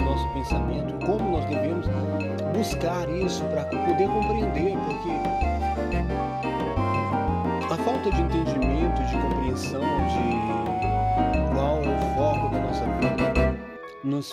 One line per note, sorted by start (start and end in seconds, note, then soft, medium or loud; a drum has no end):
0.00 0.31 C#2 medium
0.00 0.51 A#3 medium
0.00 0.51 A#5 loud
0.00 high conga medium
0.08 0.17 A3 medium
0.08 0.17 C4 medium
0.08 0.17 E4 medium
0.08 0.17 F4 medium
0.17 high conga soft
0.33 0.49 C#2 medium
0.33 high conga soft
0.50 1.29 C2 medium
0.50 0.68 G#3 medium
0.50 0.74 A#3 medium
0.50 0.74 B3 medium
0.50 0.74 D#4 medium
0.50 0.74 F4 medium
0.50 0.69 G#5 medium
0.50 high conga medium
0.50 claves medium
0.67 0.84 D#3 medium
0.67 0.85 D#5 medium
0.67 high conga medium
0.83 0.96 A#3 medium
0.83 0.96 D4 medium
0.83 0.96 D#4 medium
0.83 0.96 G4 medium
0.83 high conga soft
1.01 1.37 A#3 medium
1.01 1.37 D4 medium
1.01 1.37 D#4 medium
1.01 1.37 F4 medium
1.01 high conga soft
1.01 claves medium
1.18 1.36 G3 medium
1.18 1.37 G5 medium
1.18 high conga medium
1.35 1.82 G2 medium
1.35 1.51 F3 medium
1.35 1.52 F5 medium
1.35 high conga soft
1.52 1.68 D#3 medium
1.52 1.82 A#3 medium
1.52 1.82 D4 medium
1.52 1.82 D#4 medium
1.52 1.82 G4 medium
1.52 1.68 D#5 loud
1.52 high conga soft
1.52 claves medium
1.68 1.88 A#2 medium
1.68 1.88 A#4 medium
1.68 high conga soft
1.85 2.65 G2 medium
1.85 2.05 C3 medium
1.85 2.05 C5 medium
1.85 high conga medium
1.94 2.06 A#3 medium
1.94 2.06 D4 medium
1.94 2.07 D#4 medium
1.94 2.07 G4 medium
2.03 2.20 D#3 medium
2.03 2.20 D#5 medium
2.12 2.20 A#3 medium
2.12 2.20 D4 medium
2.12 2.20 D#4 medium
2.12 2.21 A#4 medium
2.20 2.39 C#3 medium
2.20 2.40 C#5 medium
2.20 high conga soft
2.20 claves medium
2.29 2.40 A#3 medium
2.29 2.40 C#4 medium
2.29 2.41 F4 medium
2.29 2.41 G4 medium
2.37 2.54 D#3 medium
2.37 2.54 D#5 medium
2.37 high conga soft
2.45 2.69 A#3 medium
2.45 2.69 C#4 medium
2.45 2.69 F4 medium
2.45 2.69 G4 medium
2.54 2.72 F3 medium
2.54 2.73 F5 medium
2.54 high conga medium
2.70 3.18 C2 medium
2.70 2.89 C#3 medium
2.70 2.90 C#5 medium
2.70 high conga medium
2.70 claves medium
2.79 2.88 A#3 medium
2.79 2.88 C#4 medium
2.79 2.88 F4 medium
2.79 2.88 G4 medium
2.88 3.21 C3 medium
2.88 3.22 C5 medium
2.88 high conga soft
3.05 high conga soft
3.20 4.00 F2 medium
3.20 3.37 C#3 medium
3.20 3.45 A#3 medium
3.20 3.45 C#4 medium
3.20 3.45 E4 medium
3.20 3.46 G4 medium
3.20 3.38 C#5 medium
3.20 high conga medium
3.20 claves medium
3.39 3.71 D#3 medium
3.39 3.71 D#5 medium
3.39 high conga medium
3.56 high conga soft
3.72 4.04 G3 medium
3.72 3.96 G#3 medium
3.72 3.96 C4 medium
3.72 3.96 D#4 medium
3.72 3.96 G4 medium
3.72 4.05 G5 medium
3.72 high conga soft
3.72 claves medium
3.89 high conga medium
4.05 4.53 C2 medium
4.05 4.30 G#3 medium
4.05 4.38 G#3 medium
4.05 4.30 C4 medium
4.05 4.30 D#4 medium
4.05 4.30 G4 medium
4.05 4.38 G#5 loud
4.05 high conga soft
4.22 high conga soft
4.22 low conga medium
4.22 claves medium
4.40 4.59 F3 medium
4.40 4.64 G#3 medium
4.40 4.64 C4 medium
4.40 4.64 D#4 medium
4.40 4.64 G4 medium
4.40 4.60 F5 medium
4.40 high conga soft
4.40 low conga medium
4.57 5.36 G1 medium
4.57 4.69 G3 medium
4.57 4.70 G5 medium
4.57 high conga medium
4.69 4.76 G3 medium
4.69 4.77 G5 medium
4.74 4.91 G#3 medium
4.74 4.93 G#3 medium
4.74 4.91 C4 medium
4.74 4.91 D#4 medium
4.74 4.91 G4 medium
4.74 4.94 G#5 medium
4.74 high conga medium
4.90 5.10 A3 medium
4.90 5.11 A5 medium
4.90 high conga soft
4.90 claves medium
5.08 5.43 G3 medium
5.08 5.31 A3 medium
5.08 5.32 B3 medium
5.08 5.32 D4 medium
5.08 5.32 F4 medium
5.08 5.45 G5 loud
5.08 high conga soft
5.25 high conga loud
5.41 5.88 D2 loud
5.41 5.58 F3 medium
5.41 5.65 A3 medium
5.41 5.65 B3 medium
5.41 5.66 D4 medium
5.41 5.66 F4 medium
5.41 5.59 F5 loud
5.41 high conga soft
5.41 claves medium
5.59 5.74 G3 medium
5.59 5.75 G5 loud
5.59 high conga soft
5.75 5.91 D3 medium
5.75 5.99 A3 medium
5.75 5.99 B3 medium
5.75 6.00 D4 medium
5.75 6.00 F4 medium
5.75 5.92 D5 medium
5.75 high conga soft
5.92 6.71 C2 medium
5.92 6.00 F3 medium
5.92 6.00 F5 medium
5.92 high conga medium
5.92 claves medium
6.09 6.41 G3 medium
6.09 6.26 A3 medium
6.09 6.26 B3 medium
6.09 6.27 D4 medium
6.09 6.27 G4 medium
6.09 6.41 G5 medium
6.09 high conga soft
6.27 high conga soft
6.43 6.67 A#3 medium
6.43 6.75 A#3 medium
6.43 6.67 C4 medium
6.43 6.67 D#4 medium
6.43 6.67 G4 medium
6.43 6.75 A#5 loud
6.43 high conga soft
6.43 claves medium
6.60 high conga medium
6.76 7.24 G2 medium
6.76 7.01 A#3 medium
6.76 7.12 C4 medium
6.76 7.01 C4 medium
6.76 7.01 D#4 medium
6.76 7.01 F4 medium
6.76 7.14 C6 loud
6.76 high conga soft
6.94 high conga soft
6.94 low conga medium
6.94 claves medium
7.11 7.28 G3 medium
7.11 7.34 A#3 medium
7.11 7.35 C4 medium
7.11 7.35 D#4 medium
7.11 7.35 A#4 loud
7.11 7.30 G5 loud
7.11 high conga soft
7.11 low conga medium
7.27 8.06 F2 medium
7.27 7.46 G#3 medium
7.27 7.47 G#5 medium
7.27 high conga medium
7.44 7.60 A#3 medium
7.44 7.61 A#3 medium
7.44 7.61 C4 medium
7.44 7.61 D#4 medium
7.44 7.62 G4 medium
7.44 7.61 A#5 medium
7.44 high conga medium
7.61 7.68 C4 medium
7.61 7.68 C6 loud
7.61 high conga soft
7.61 claves medium
7.78 8.13 A3 medium
7.78 8.02 A3 medium
7.78 8.02 C4 medium
7.78 8.02 D#4 medium
7.78 8.02 G4 medium
7.78 8.15 A5 loud
7.78 high conga soft
7.95 high conga medium
8.11 8.59 C2 loud
8.11 8.28 G3 medium
8.11 8.36 A3 medium
8.11 8.36 C4 medium
8.11 8.36 D#4 medium
8.11 8.36 G4 medium
8.11 8.29 G5 medium
8.11 high conga soft
8.11 claves medium
8.29 8.45 A3 medium
8.29 8.45 A5 loud
8.29 high conga soft
8.45 8.65 D#3 medium
8.45 8.69 A3 medium
8.45 8.69 C4 medium
8.45 8.70 D#4 medium
8.45 8.70 G4 medium
8.45 8.64 D#5 medium
8.45 high conga soft
8.62 9.41 A#1 medium
8.62 8.80 F3 medium
8.62 8.81 F5 medium
8.62 high conga medium
8.62 claves medium
8.79 9.13 G3 medium
8.79 8.97 A3 medium
8.79 8.97 C4 medium
8.79 8.97 D#4 medium
8.79 8.97 G4 medium
8.79 9.14 G5 medium
8.79 high conga soft
8.97 high conga soft
9.13 9.37 G3 medium
9.13 9.45 A#3 medium
9.13 9.37 C4 medium
9.13 9.37 D4 medium
9.13 9.37 F4 medium
9.13 9.45 A#5 medium
9.13 high conga soft
9.13 claves medium
9.31 high conga medium
9.47 9.94 F2 medium
9.47 9.71 G3 medium
9.47 9.71 C4 medium
9.47 9.71 D4 medium
9.47 9.71 F4 medium
9.47 high conga soft
9.64 high conga soft
9.64 low conga medium
9.64 claves medium
9.81 10.05 G3 medium
9.81 10.00 A#3 medium
9.81 10.05 C4 medium
9.81 10.05 D4 medium
9.81 10.05 F4 medium
9.81 10.00 A#5 loud
9.81 high conga soft
9.97 10.76 D#2 medium
9.97 10.34 G3 medium
9.97 10.34 G5 loud
9.97 high conga medium
10.15 10.32 G3 medium
10.15 10.32 C4 medium
10.15 10.32 D4 medium
10.15 10.32 F4 medium
10.15 high conga medium
10.31 10.67 G#3 medium
10.31 10.68 G#5 loud
10.31 high conga soft
10.31 claves medium
10.49 10.72 F#3 medium
10.49 10.72 A#3 medium
10.49 10.72 C#4 medium
10.49 10.73 F4 medium
10.49 high conga soft
10.66 11.35 F#3 medium
10.66 11.36 F#5 loud
10.66 high conga medium
10.82 11.29 G#1 medium
10.82 10.99 F#3 medium
10.82 10.99 A#3 medium
10.82 11.00 C#4 medium
10.82 11.00 G#4 medium
10.82 high conga soft
10.82 claves medium
11.00 high conga soft
11.17 11.40 F#3 loud
11.17 11.40 A#3 medium
11.17 11.40 C4 medium
11.17 11.41 D#4 loud
11.17 high conga soft
11.33 12.12 C#2 medium
11.33 11.52 D#3 medium
11.33 11.53 D#5 medium
11.33 high conga medium
11.33 claves medium
11.51 11.84 F3 medium
11.51 11.67 F#3 medium
11.51 11.67 A#3 medium
11.51 11.67 C4 medium
11.51 11.68 D#4 medium
11.51 11.85 F5 medium
11.51 high conga soft
11.68 high conga soft
11.84 12.08 F3 medium
11.84 12.20 G3 medium
11.84 12.08 G#3 medium
11.84 12.08 C4 medium
11.84 12.08 D#4 medium
11.84 12.20 G5 loud
11.84 high conga soft
11.84 claves medium
12.02 high conga medium
12.17 12.65 G#1 loud
12.17 12.41 F3 medium
12.17 12.51 G#3 medium
12.17 12.42 G#3 medium
12.17 12.42 C4 medium
12.17 12.42 D#4 medium
12.17 12.52 G#5 loud
12.17 high conga soft
12.34 high conga soft
12.34 low conga medium
12.34 claves medium
12.51 12.71 F3 medium
12.51 12.75 F3 medium
12.51 12.75 G#3 medium
12.51 12.75 C4 medium
12.51 12.76 D#4 loud
12.51 12.71 F5 medium
12.51 high conga soft
12.68 13.00 C2 medium
12.68 12.88 G3 medium
12.68 12.88 G5 medium
12.68 high conga medium
12.85 13.02 F3 medium
12.85 13.01 F3 medium
12.85 13.02 G#3 medium
12.85 13.01 C4 medium
12.85 13.02 D#4 medium
12.85 13.02 F5 medium
12.85 high conga medium
13.02 13.15 C2 medium
13.02 13.10 E3 medium
13.02 13.13 G3 loud
13.02 13.13 A#3 medium
13.02 13.13 C4 medium
13.02 13.13 E5 medium
13.02 low conga loud
13.02 claves loud
13.18 13.31 C2 medium
13.18 13.27 E3 loud
13.18 13.30 G3 medium
13.18 13.30 A#3 loud
13.18 13.30 C4 medium
13.18 13.31 E5 loud
13.18 low conga medium
13.18 claves medium
13.35 13.48 C2 loud
13.35 13.44 E3 medium
13.35 13.47 G3 loud
13.35 13.47 A#3 medium
13.35 13.47 C4 loud
13.35 13.48 E5 loud
13.35 low conga medium
13.35 claves loud